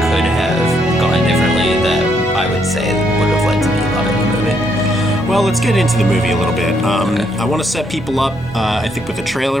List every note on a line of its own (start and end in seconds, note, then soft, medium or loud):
0.00 0.48 D#2 medium
0.00 0.51 C#3 medium
0.00 0.51 G#3 soft
0.00 0.50 E4 medium
0.00 0.47 G#4 medium
0.00 0.49 F#5 medium
0.00 0.47 G#5 medium
0.09 0.51 C#4 soft
0.47 2.00 E1 medium
0.47 2.00 E2 medium
0.47 2.85 E3 medium
0.47 1.25 F#4 medium
0.47 0.87 B4 medium
0.47 1.25 E5 medium
0.47 2.00 G#5 medium
0.86 2.43 F#3 soft
0.86 2.01 C#5 medium
1.23 2.02 E4 soft
1.23 1.65 G#4 medium
1.23 2.79 E5 medium
1.63 2.42 F#4 medium
1.63 5.28 B4 soft
2.03 2.82 F#1 medium
2.03 2.81 F#2 medium
2.03 2.85 E4 soft
2.03 2.43 B4 medium
2.03 2.80 F#5 medium
2.42 3.61 F#3 soft
2.42 2.81 A#4 medium
2.81 5.21 G#1 medium
2.81 5.21 G#2 medium
2.81 5.29 G#2 medium
2.81 3.62 D#4 medium
2.81 3.60 G#4 medium
2.81 3.59 D#5 medium
2.81 3.20 F#5 medium
3.19 4.83 D#3 soft
3.19 3.60 G#5 medium
3.61 4.42 F#3 soft
3.61 4.45 C#4 medium
3.61 4.41 B4 medium
3.61 5.22 D#5 medium
3.61 4.00 F#5 medium
4.00 6.51 D#4 soft
4.00 4.40 G#5 medium
4.41 6.08 F#3 soft
4.41 5.26 B3 medium
4.41 5.25 D#5 medium
4.41 5.23 G#5 soft
4.84 5.29 D#3 soft
5.25 7.56 A#1 medium
5.25 7.56 A#2 medium
5.25 7.80 A#2 soft
5.25 7.32 A#3 medium
5.25 7.52 C#5 medium
5.25 7.52 C#5 soft
5.25 7.56 F#5 medium
5.68 7.33 A#3 soft
6.09 6.92 F#3 soft
6.52 7.80 D#4 soft
6.93 7.79 F#3 soft
7.34 7.79 A#3 soft
7.75 9.37 E1 soft
7.75 9.37 E2 soft
7.75 9.37 B4 soft
7.75 9.37 E5 soft
7.75 9.37 G#5 soft
8.15 8.95 B2 soft
8.55 9.37 B4 soft
8.96 9.37 B2 soft